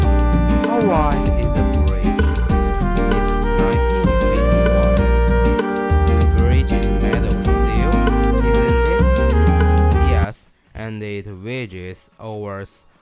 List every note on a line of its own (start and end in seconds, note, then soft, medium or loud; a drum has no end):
0.00 0.58 A#1 medium
0.00 0.21 G#3 medium
0.00 0.21 C4 medium
0.00 0.22 D4 medium
0.00 0.22 G4 medium
0.00 2.52 D6 medium
0.00 kick loud
0.00 closed hi-hat medium
0.00 shaker soft
0.05 1.89 D4 medium
0.19 closed hi-hat soft
0.19 shaker soft
0.32 high conga medium
0.32 low conga medium
0.32 shaker medium
0.48 1.07 G#3 medium
0.48 1.08 C4 medium
0.48 1.08 D4 medium
0.48 1.09 A#4 medium
0.48 closed hi-hat soft
0.48 high conga medium
0.48 shaker soft
0.64 cross-stick medium
0.64 closed hi-hat medium
0.64 shaker soft
0.81 closed hi-hat soft
0.81 high conga medium
0.81 low conga medium
0.81 shaker soft
0.95 1.66 F1 medium
0.95 kick medium
0.95 shaker medium
1.10 1.27 G#3 medium
1.10 1.28 C4 medium
1.10 1.28 D4 medium
1.10 1.28 G4 medium
1.10 closed hi-hat soft
1.10 shaker soft
1.26 kick loud
1.26 closed hi-hat medium
1.26 shaker soft
1.43 closed hi-hat soft
1.43 low conga medium
1.43 shaker soft
1.55 1.75 G#3 medium
1.55 1.75 C4 medium
1.55 1.76 D4 medium
1.55 1.76 G4 loud
1.55 kick loud
1.55 shaker medium
1.73 1.89 D2 medium
1.73 closed hi-hat soft
1.73 shaker soft
1.88 2.11 F1 medium
1.88 closed hi-hat medium
1.88 shaker soft
2.03 2.31 G#3 medium
2.03 2.32 C4 medium
2.03 2.32 D4 medium
2.03 2.33 G4 medium
2.03 shaker soft
2.18 2.31 D2 medium
2.18 kick medium
2.18 cross-stick medium
2.18 shaker medium
2.35 2.46 A#1 medium
2.35 closed hi-hat soft
2.35 shaker soft
2.49 3.67 D#1 loud
2.49 2.68 G3 medium
2.49 2.68 A#3 medium
2.49 2.69 D4 medium
2.49 2.69 F4 medium
2.49 2.84 G4 medium
2.49 10.24 G6 medium
2.49 kick loud
2.49 closed hi-hat medium
2.49 shaker soft
2.67 shaker soft
2.80 3.12 F4 medium
2.80 high conga medium
2.80 low conga medium
2.80 shaker medium
2.95 3.54 G3 medium
2.95 3.55 A#3 medium
2.95 3.55 D4 medium
2.95 3.56 A#4 medium
2.95 closed hi-hat soft
2.95 shaker soft
3.11 3.45 G4 medium
3.11 cross-stick medium
3.11 closed hi-hat medium
3.11 shaker soft
3.28 closed hi-hat soft
3.28 shaker soft
3.42 4.05 A#4 medium
3.42 shaker medium
3.58 3.75 G3 medium
3.58 3.75 A#3 medium
3.58 3.76 D4 medium
3.58 3.76 F4 medium
3.58 closed hi-hat soft
3.58 shaker soft
3.73 kick loud
3.73 closed hi-hat medium
3.73 shaker soft
3.90 closed hi-hat soft
3.90 shaker soft
4.04 4.37 G1 loud
4.04 4.34 C5 loud
4.04 kick loud
4.04 high conga medium
4.04 low conga medium
4.04 shaker medium
4.20 4.48 G3 medium
4.20 4.48 A#3 medium
4.20 4.48 D4 medium
4.20 4.49 F4 loud
4.20 closed hi-hat soft
4.20 shaker soft
4.35 5.53 A#1 medium
4.35 4.99 D5 loud
4.35 closed hi-hat medium
4.35 shaker soft
4.51 4.94 G3 medium
4.51 4.94 A#3 medium
4.51 4.94 D4 medium
4.51 4.95 F4 medium
4.51 low conga medium
4.51 shaker soft
4.66 cross-stick medium
4.66 high conga medium
4.66 shaker medium
4.83 closed hi-hat soft
4.83 high conga medium
4.83 shaker soft
4.97 5.16 G3 medium
4.97 5.16 A#3 medium
4.97 5.17 D4 medium
4.97 5.17 F4 medium
4.97 5.29 A#4 loud
4.97 kick loud
4.97 closed hi-hat medium
4.97 shaker soft
5.14 shaker soft
5.27 5.62 A#4 medium
5.27 high conga medium
5.27 low conga medium
5.27 shaker medium
5.44 6.02 G3 medium
5.44 6.03 A#3 medium
5.44 6.03 D4 medium
5.44 6.04 A#4 medium
5.44 closed hi-hat soft
5.44 shaker soft
5.59 6.53 G4 medium
5.59 cross-stick medium
5.59 closed hi-hat medium
5.59 shaker soft
5.76 closed hi-hat soft
5.76 shaker soft
5.90 6.61 D#2 medium
5.90 kick medium
5.90 shaker medium
6.06 6.22 G3 medium
6.06 6.23 A#3 medium
6.06 6.23 D4 medium
6.06 6.24 F4 medium
6.06 closed hi-hat soft
6.06 shaker soft
6.21 kick loud
6.21 closed hi-hat medium
6.21 shaker soft
6.37 closed hi-hat soft
6.37 high conga medium
6.37 low conga medium
6.37 shaker soft
6.52 kick loud
6.52 shaker medium
6.68 7.07 G1 medium
6.68 6.96 G3 medium
6.68 6.96 A#3 medium
6.68 6.97 D4 medium
6.68 6.97 F4 loud
6.68 closed hi-hat soft
6.68 shaker soft
6.83 closed hi-hat medium
6.83 shaker soft
7.00 7.42 G3 medium
7.00 7.42 A#3 medium
7.00 7.42 D4 medium
7.00 7.43 F4 medium
7.00 shaker soft
7.13 7.37 G1 medium
7.13 kick medium
7.13 cross-stick medium
7.13 low conga medium
7.13 shaker medium
7.30 closed hi-hat soft
7.30 high conga medium
7.30 shaker soft
7.44 8.62 G#1 medium
7.44 7.63 A#3 medium
7.44 7.64 C4 medium
7.44 7.64 D#4 medium
7.44 7.64 G4 medium
7.44 7.80 G4 medium
7.44 kick loud
7.44 closed hi-hat medium
7.44 shaker soft
7.62 shaker soft
7.76 8.11 F4 medium
7.76 high conga medium
7.76 low conga medium
7.76 shaker medium
7.92 8.50 A#3 medium
7.92 8.51 C4 medium
7.92 8.51 D#4 medium
7.92 8.52 A#4 medium
7.92 closed hi-hat soft
7.92 shaker soft
8.07 8.32 G4 loud
8.07 cross-stick medium
8.07 closed hi-hat medium
8.07 shaker soft
8.24 closed hi-hat soft
8.24 shaker soft
8.33 8.42 C5 medium
8.38 9.04 A#4 loud
8.38 shaker medium
8.53 8.70 A#3 medium
8.53 8.70 C4 medium
8.53 8.71 D#4 medium
8.53 8.71 G4 loud
8.53 closed hi-hat soft
8.53 shaker soft
8.68 kick loud
8.68 closed hi-hat medium
8.68 shaker soft
8.86 closed hi-hat soft
8.86 shaker soft
8.99 9.32 C2 loud
8.99 9.34 C5 loud
8.99 kick loud
8.99 high conga medium
8.99 low conga medium
8.99 shaker medium
9.15 9.43 A#3 medium
9.15 9.43 C4 medium
9.15 9.44 D#4 medium
9.15 9.44 G4 medium
9.15 closed hi-hat soft
9.15 shaker soft
9.30 10.24 D#2 medium
9.30 9.93 G#4 loud
9.30 closed hi-hat medium
9.30 shaker soft
9.46 9.88 A#3 medium
9.46 9.89 C4 medium
9.46 9.89 D#4 medium
9.46 9.90 G5 medium
9.46 low conga medium
9.46 shaker soft
9.60 cross-stick medium
9.60 high conga medium
9.60 shaker medium
9.77 closed hi-hat soft
9.77 high conga loud
9.77 shaker soft
9.90 10.10 A#3 medium
9.90 10.10 C4 medium
9.90 10.11 D#4 medium
9.90 10.11 G4 medium
9.90 10.24 G4 medium
9.90 kick loud
9.90 closed hi-hat medium
9.90 shaker soft
10.09 shaker soft